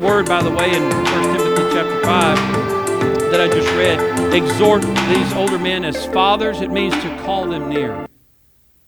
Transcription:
Already playing: string section D3 D4 A4 F5 A5, tine electric piano C4 F4 A4, synth texture D4 D5
0.08 kick, cabasa, low woodblock
0.26 synth pluck F4, closed hi-hat, cabasa
0.40 analog synth bass F2, string section F3, synth pluck D4, clarinet F4, kick, cabasa
0.59 closed hi-hat, darbuka tek, low woodblock
0.72 string section C4, synth pluck C5, cabasa
0.90 analog synth bass F2, tine electric piano C4 F4 A4, synth pluck A4, kick, closed hi-hat, darbuka tek, cabasa
1.02 string section E5
1.06 clap, cabasa, low woodblock
1.24 synth pluck D5, closed hi-hat, darbuka ka, cabasa
1.38 clarinet A4, cabasa
1.56 analog synth bass F2, synth pluck F4, closed hi-hat, darbuka ka, cabasa, low woodblock
1.69 synth pluck D4, string section G5, cabasa
1.89 darbuka ka, cabasa
2.03 analog synth bass C2, clarinet G4, synth pluck D5, darbuka dum, cabasa, low woodblock
2.21 synth pluck F4, closed hi-hat, darbuka ka, darbuka tek, cabasa
2.36 clap, cabasa
2.53 analog synth bass F2, synth pluck A4, kick, closed hi-hat, darbuka dum, cabasa, low woodblock
2.68 darbuka ka, darbuka tek, cabasa
2.87 synth pluck F4, closed hi-hat, cabasa
3.01 analog synth bass F2, synth pluck D4, clarinet A4, kick, cabasa, low woodblock
3.20 closed hi-hat, cabasa
3.34 synth pluck C5, cabasa
3.51 analog synth bass F2, tine electric piano C4 F4 A4, synth pluck A4, kick, closed hi-hat, darbuka tek, cabasa, low woodblock
3.67 clap, cabasa
3.84 synth pluck D5, closed hi-hat, darbuka ka, darbuka tek, darbuka dum, cabasa
3.99 cabasa, low woodblock
4.15 analog synth bass F2, tine electric piano C4 F4, synth pluck F4, closed hi-hat, darbuka ka, cabasa
4.19 tine electric piano A4
4.32 synth pluck D4, cabasa
4.49 closed hi-hat, darbuka dum, cabasa, low woodblock
4.64 analog synth bass C2, synth pluck D4, kick, cabasa
4.82 synth pluck F4, closed hi-hat, darbuka dum, cabasa
4.97 synth pluck F4, clap, cabasa, low woodblock
5.14 analog synth bass C2, synth pluck C4, closed hi-hat, cabasa
5.30 cabasa
5.47 synth pluck C4, closed hi-hat, cabasa, low woodblock
5.60 analog synth bass D2, string section D3, tine electric piano C4 F4 A4, synth texture D4 D5, synth pluck D4
5.69 string section D4
5.95 synth pluck C5
6.13 synth pluck A4
6.41 string section F5
6.45 synth pluck D5
6.78 synth pluck F4
6.86 string section A5
6.92 synth pluck D4, clap
7.25 synth pluck D5
7.43 synth pluck F4
7.75 synth pluck A4

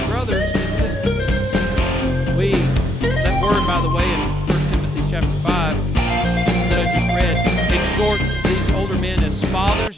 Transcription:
0.05 picked electric bass C1, distorted electric guitar C2 G2, open hi-hat
0.29 picked electric bass C1, distorted electric guitar C2 G2, lead electric guitar D#5, open hi-hat
0.54 picked electric bass C1, distorted electric guitar C2 G2, snare, open hi-hat
0.78 distorted electric guitar C2 G2, kick, open hi-hat
0.85 lead electric guitar C#5
1.03 picked electric bass C1, distorted electric guitar C2 G2, lead electric guitar A#4, open hi-hat
1.19 lead electric guitar C5
1.28 distorted electric guitar C2 G2, lead electric guitar C5, kick, open hi-hat
1.53 picked electric bass E1, distorted electric guitar C2 G2, lead electric guitar C5, snare, open hi-hat
1.77 picked electric bass F1, distorted electric guitar F2 C3 F3, kick, open hi-hat
2.02 picked electric bass F1, distorted electric guitar F2 C3, open hi-hat
2.26 picked electric bass F1, distorted electric guitar F2 C3, open hi-hat
2.52 picked electric bass F1, distorted electric guitar F2 C3, snare, open hi-hat
2.76 distorted electric guitar F2 C3, kick, open hi-hat
3.01 picked electric bass F1, distorted electric guitar F2 C3, lead electric guitar C5, open hi-hat
3.16 lead electric guitar D#5
3.25 picked electric bass F1, distorted electric guitar F2 C3, kick, open hi-hat
3.30 lead electric guitar G5
3.43 lead electric guitar C6
3.50 picked electric bass F1, distorted electric guitar F2 C3, snare, open hi-hat
3.55 lead electric guitar C6
3.74 picked electric bass F1, distorted electric guitar F2 C3, open hi-hat
3.98 picked electric bass G1, distorted electric guitar G2 D3 G3, kick, open hi-hat
4.24 picked electric bass G1, distorted electric guitar G2 D3, open hi-hat
4.47 picked electric bass G1, distorted electric guitar G2 D3, snare, open hi-hat
4.73 distorted electric guitar G2 D3, kick, open hi-hat
4.97 picked electric bass G1, distorted electric guitar G2 D3, open hi-hat
5.21 distorted electric guitar G2 D3, kick, open hi-hat
5.47 picked electric bass G1, distorted electric guitar G2 D3, snare, open hi-hat
5.71 picked electric bass G1, distorted electric guitar G2 D3, open hi-hat
5.95 picked electric bass A#1, distorted electric guitar A#2 F3 A#3, lead electric guitar G5, kick, crash
6.10 lead electric guitar F5
6.22 picked electric bass A#1, distorted electric guitar A#2 F3, lead electric guitar C5, open hi-hat
6.37 lead electric guitar F5
6.46 picked electric bass A#1, distorted electric guitar A#2 F3, lead electric guitar G5, snare, open hi-hat
6.61 lead electric guitar F5
6.71 distorted electric guitar A#2 F3, lead electric guitar C5, kick, open hi-hat
6.85 lead electric guitar F5
6.95 picked electric bass A#1, distorted electric guitar A#2 F3, lead electric guitar G5, open hi-hat
7.09 lead electric guitar F5
7.20 picked electric bass A#1, distorted electric guitar A#2 F3, lead electric guitar C5, kick, open hi-hat
7.35 lead electric guitar F5
7.44 picked electric bass A#1, distorted electric guitar A#2 F3, lead electric guitar G5, snare, open hi-hat
7.58 lead electric guitar D#5
7.69 picked electric bass C1, distorted electric guitar C2 G2 C3, lead electric guitar C5, kick, crash
7.84 lead electric guitar D#5
7.94 picked electric bass C1, distorted electric guitar C2 G2, lead electric guitar C5
8.19 picked electric bass C1, distorted electric guitar C2 G2, open hi-hat
8.44 picked electric bass C1, distorted electric guitar C2 G2, snare, open hi-hat
8.68 distorted electric guitar C2 G2, kick, open hi-hat
8.93 picked electric bass C1, distorted electric guitar C2 G2, open hi-hat
9.17 distorted electric guitar C2 G2, kick, open hi-hat
9.42 picked electric bass C1, distorted electric guitar C2 G2, snare, open hi-hat
9.67 picked electric bass F1, distorted electric guitar F2 C3 F3, kick, crash

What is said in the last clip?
brothers and sisters. We, that word, by the way, in 1 Timothy chapter 5 that I just read, exhort these older men as fathers.